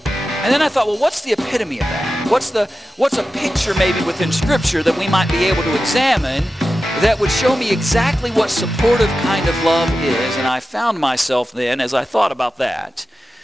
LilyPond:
<<
  \new Staff \with { instrumentName = "Overdriven electric guitar" } { \clef bass \time 4/4 \key e \dorian \tempo 4 = 137 <g b d' g'>8 <g b d' g'>8 r2. | <e b d' gis'>8 <e b d' gis'>8 r2. | \key e \mixolydian r8 <a, e a>8 r8 <a, e>8 <a, e>8 r4 <a, e>8 | <dis bes dis'>8 <d a d'>8 <g, d g>8 r4. <a, e>8 <a, e a>8 |
r8 <a, e a>8 r8 <a, e>8 <a, e>8 r4 <a, e>8 | <g, d g>4. <e b e'>4. <g d' g'>4 | }
  \new DrumStaff \with { instrumentName = "Drums" } \drummode { \time 4/4 <hho bd>8 sn8 <hho sn>4 hho4 <hho sn>4 | <hho bd>8 sn8 <hho sn>4 hho4 <hho sn>8 sn16 sn16 | <cymc bd>8 <cymc bd>8 <cymc sn>8 cymc8 <cymc bd>8 <cymc bd>8 <cymc sn>8 cymc8 | <cymc bd>8 <cymc bd>8 <cymc sn>8 cymc8 <cymc bd>8 <cymc bd>8 <cymc sn>8 cymc8 |
<cymc bd>8 <cymc bd>8 <cymc sn>8 cymc8 <cymc bd>8 <cymc bd>8 <cymc sn>8 cymc8 | <cymc bd>8 <cymc bd>8 <cymc sn>8 <cymc bd>8 cymc8 <cymc bd>8 <cymc sn>8 cymc8 | }
>>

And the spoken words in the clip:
And then I thought, well, what's the epitome of that? What's, the, what's a picture maybe within Scripture that we might be able to examine that would show me exactly what supportive kind of love is? And I found myself then, as I thought about that,